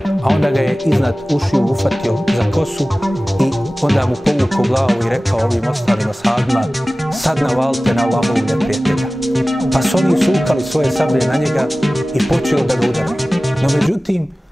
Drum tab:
SH |xxxxxxxxxxxxxxxx|xxxxxxxxxxxxxxxx|xxxxxxxxxxxxxxxx|xxxxxxxxxxxxxxxx|
SD |--oo-o-o-------o|--oo-----------o|--oo-o-o-------o|--oo-----------o|

SH |xxxxxxxxxxxxxxxx|xxxxxxxxxxxxxxxx|xxxxxxxxxxxxxxxx|
SD |--oo-o-o-------o|--oo-----------o|--oo-o-o---o---o|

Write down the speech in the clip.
A onda ga je iznad ušiju ufatio za kosu i onda mu povukao glavu i rekao ovim ostalim ashabima sad navalte na Allahovog neprijatelja. Pa su oni sukali svoje sablje na njega i počeli da ga udaraju. No međutim,